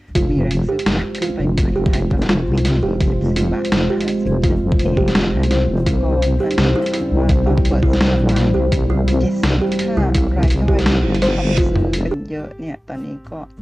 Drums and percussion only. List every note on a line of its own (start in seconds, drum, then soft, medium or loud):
0.15 kick loud
0.15 closed hi-hat medium
0.51 closed hi-hat medium
0.79 closed hi-hat soft
0.86 snare loud
0.86 closed hi-hat medium
1.15 closed hi-hat soft
1.22 closed hi-hat medium
1.58 kick loud
1.58 closed hi-hat medium
1.86 kick loud
1.93 closed hi-hat medium
2.11 kick medium
2.22 snare soft
2.22 closed hi-hat soft
2.27 snare soft
2.29 snare loud
2.29 closed hi-hat medium
2.33 snare soft
2.58 closed hi-hat soft
2.65 snare soft
2.65 closed hi-hat medium
3.01 kick loud
3.01 closed hi-hat medium
3.36 closed hi-hat medium
3.65 closed hi-hat soft
3.72 snare loud
3.72 closed hi-hat medium
4.00 closed hi-hat soft
4.08 closed hi-hat medium
4.44 kick loud
4.44 closed hi-hat medium
4.72 kick loud
4.79 closed hi-hat medium
4.97 kick medium
5.08 snare soft
5.08 closed hi-hat soft
5.15 snare loud
5.15 closed hi-hat medium
5.43 closed hi-hat soft
5.51 snare soft
5.51 closed hi-hat medium
5.86 kick loud
5.86 closed hi-hat medium
6.22 closed hi-hat medium
6.51 closed hi-hat soft
6.58 snare loud
6.58 closed hi-hat medium
6.86 closed hi-hat soft
6.94 closed hi-hat medium
7.29 kick loud
7.29 closed hi-hat medium
7.58 kick loud
7.65 closed hi-hat medium
7.83 kick medium
7.93 snare soft
7.93 closed hi-hat soft
8.01 snare loud
8.01 closed hi-hat medium
8.29 closed hi-hat soft
8.36 snare soft
8.36 closed hi-hat medium
8.72 kick loud
8.72 closed hi-hat medium
9.08 closed hi-hat medium
9.43 snare loud
9.43 closed hi-hat medium
9.72 closed hi-hat soft
9.79 closed hi-hat medium
10.15 kick loud
10.15 closed hi-hat medium
10.43 kick loud
10.43 closed hi-hat soft
10.48 closed hi-hat soft
10.50 closed hi-hat medium
10.54 closed hi-hat soft
10.68 kick medium
10.79 snare soft
10.79 closed hi-hat soft
10.86 snare loud
10.86 closed hi-hat medium
11.15 closed hi-hat soft
11.22 snare soft
11.22 closed hi-hat medium
11.58 kick loud
11.58 closed hi-hat medium
11.76 mid tom medium
11.93 closed hi-hat medium